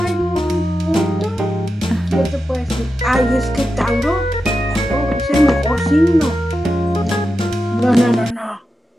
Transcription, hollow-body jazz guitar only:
0.95 1.21 F3 medium
0.95 1.21 G#3 medium
0.95 1.22 D#4 medium
0.95 1.22 G4 medium
1.39 1.65 F3 soft
1.39 1.65 G#3 medium
1.39 1.65 D#4 medium
1.39 1.65 G4 medium
2.12 2.25 F3 medium
2.12 2.25 G#3 medium
2.12 2.25 D#4 medium
2.12 2.25 G4 medium
3.15 3.82 G#3 medium
3.15 3.82 C#4 soft
3.15 3.82 F4 medium
4.46 4.72 G#3 soft
4.46 4.72 C#4 soft
4.46 4.72 F4 medium
4.90 5.16 G#3 soft
4.90 5.16 C#4 medium
4.90 5.17 F4 soft
5.33 5.59 G#3 medium
5.33 5.59 C#4 medium
5.33 5.60 F4 medium
6.65 7.32 G#3 soft
6.65 7.32 C#4 medium
6.65 7.33 F4 medium
7.97 8.23 G#3 medium
7.97 8.23 C#4 medium
7.97 8.23 F4 medium

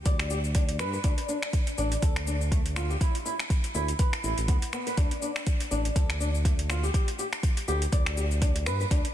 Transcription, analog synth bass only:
0.06 0.81 D2 loud
0.79 0.98 G2 medium
1.04 1.14 D2 loud
1.78 1.96 A1 loud
2.02 2.96 D2 medium
3.75 3.93 D2 loud
4.24 4.34 A1 medium
4.38 4.50 A1 medium
4.48 4.58 D2 loud
4.97 5.07 D2 medium
5.71 5.90 A1 loud
5.96 6.89 D2 medium
7.68 7.86 D2 loud
7.92 8.68 D2 loud
8.66 8.85 G2 loud
8.91 9.01 D2 loud

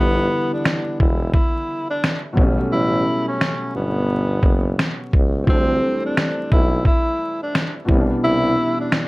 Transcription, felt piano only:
0.00 2.31 D3 medium
0.00 2.32 E3 medium
0.00 2.33 G3 medium
0.00 2.34 B3 soft
0.00 2.35 E4 medium
2.33 5.07 B2 medium
2.33 5.08 F#3 medium
2.33 5.09 G3 medium
2.39 5.10 A3 medium
2.39 5.11 C#4 medium
5.44 7.84 E3 medium
5.44 7.83 C4 medium
5.48 5.56 F#3 soft
5.48 7.86 A3 medium
5.52 7.88 G3 medium
5.52 7.87 D4 medium
7.85 9.07 B2 medium
7.85 9.07 E3 medium
7.90 9.07 G3 medium
7.90 9.07 B3 medium
7.90 7.99 C#4 medium
8.00 9.07 D4 medium

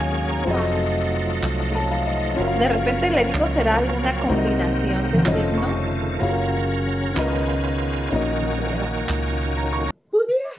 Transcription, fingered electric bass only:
0.00 0.43 D#2 medium
0.47 1.39 F1 loud
1.43 2.34 C2 medium
2.38 3.30 F#1 loud
3.34 4.25 C#2 medium
4.29 5.21 C2 loud
5.25 6.17 F1 loud
6.21 7.13 F#1 loud
7.16 8.08 C#2 loud
8.12 9.04 A#1 loud
9.09 9.91 C#2 loud

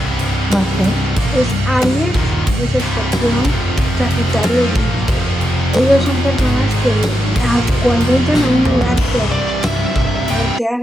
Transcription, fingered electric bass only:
0.00 1.13 C1 loud
1.16 1.47 A#1 loud
1.49 1.80 C1 medium
1.82 2.13 C1 medium
2.14 2.45 D#1 loud
2.47 2.78 C1 medium
2.80 3.42 C1 loud
3.45 3.76 F1 loud
3.77 4.39 F1 medium
4.43 4.74 F2 loud
4.75 5.06 A#1 loud
5.08 6.35 F1 loud
6.38 7.32 G#1 loud
7.35 7.66 A#1 medium
7.68 8.30 F1 medium
8.33 8.94 A#1 loud
8.97 9.38 C1 loud
9.64 9.84 C1 loud
9.95 10.16 C1 loud
10.29 10.49 C1 loud

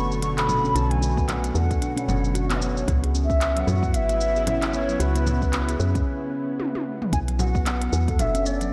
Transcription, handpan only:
0.00 0.10 B3 medium
0.11 0.22 B3 medium
0.23 0.36 F#4 medium
0.38 0.49 A4 medium
0.49 0.63 D4 medium
0.64 0.71 C#4 medium
0.76 0.90 B3 medium
0.91 1.01 F#3 medium
1.02 1.16 F#4 loud
1.17 1.27 B3 loud
1.28 1.43 B3 medium
1.44 1.55 B3 medium
1.55 1.69 F#4 medium
1.71 1.81 A4 medium
1.82 1.95 D4 medium
1.96 2.03 C#4 loud
2.08 2.22 B3 medium
2.23 2.33 F#3 medium
2.34 2.49 F#4 loud
2.50 2.60 B3 loud
2.61 2.75 B3 loud
2.76 2.87 B3 medium
2.88 3.02 F#4 medium
3.03 3.14 G#4 medium
3.14 3.28 C#4 medium
3.30 3.36 C#4 loud
3.41 3.55 B3 medium
3.56 3.66 F#3 medium
3.67 3.82 F#4 loud
3.83 3.93 B3 loud
3.94 4.09 B3 medium
4.10 4.20 B3 medium
4.21 4.34 F#4 medium
4.36 4.47 G#4 medium
4.47 4.61 C#4 medium
4.62 4.69 C#4 loud
4.73 4.87 B3 medium
4.89 4.99 F#3 medium
5.00 5.15 F#4 loud
5.15 5.25 B3 loud
5.26 5.41 B3 medium
5.42 5.53 B3 medium
5.53 5.67 F#4 medium
5.68 5.79 G#4 medium
5.80 5.94 C#4 medium
5.95 6.01 C#4 loud
7.13 7.27 B3 medium
7.28 7.38 F#3 medium
7.39 7.54 F#4 medium
7.55 7.65 B3 medium
7.66 7.80 B3 loud
7.81 7.92 B3 medium
7.93 8.06 F#4 medium
8.09 8.19 A4 medium
8.20 8.33 D4 medium
8.35 8.41 C#4 loud
8.46 8.59 B3 medium
8.62 8.71 F#3 medium

